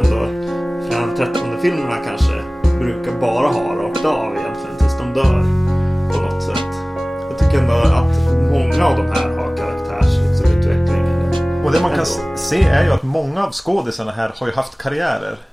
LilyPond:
<<
  \new Staff \with { instrumentName = "Grand piano" } { \time 6/8 \key des \major \tempo 4. = 46 << { r2. | r2 aes''4 | r2. | r2. |
r2. | } \\ { f8 des'8 f'8 des'8 aes'8 des'8 | f8 des'8 f'8 des'8 aes'8 des'8 | ges8 des'8 bes'8 des'8 des''8 des'8 | e8 b8 dis'8 b8 gis'8 b8 |
f8 des'8 f'8 des'8 aes'8 des'8 | } >> }
  \new Staff \with { instrumentName = "Fingered electric bass" } { \clef bass \time 6/8 \key des \major r2. | r2. | ges,,2~ ges,,8 f,,8 | e,,2~ e,,8 ges,,8 |
f,,2~ f,,8 ges,,8 | }
  \new DrumStaff \with { instrumentName = "Drums" } \drummode { \time 6/8 <hh bd>8 hh8 hh8 <hh ss>8 hh8 <hh bd>8 | <hh bd>8 hh8 hh8 <hh ss>8 hh8 <hh bd>8 | <hh bd>8 hh8 <hh ss>8 <hh ss>8 hh8 <hh bd>8 | <hh bd>8 hh8 <hh ss>8 <hh ss>8 hh8 <hh bd>8 |
<hh bd>8 hh8 <hh ss>8 <hh ss>8 hh8 <hh bd>8 | }
>>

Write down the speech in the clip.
ändå den trettonde filmerna kanske brukar bara ha rakt av egentligen tills de dör. På något sätt. Jag tycker ändå att många av de här har karaktärs liksom, eller... Och det man kan Ändå. s- se är ju att många av skådisarna här har ju haft karriärer.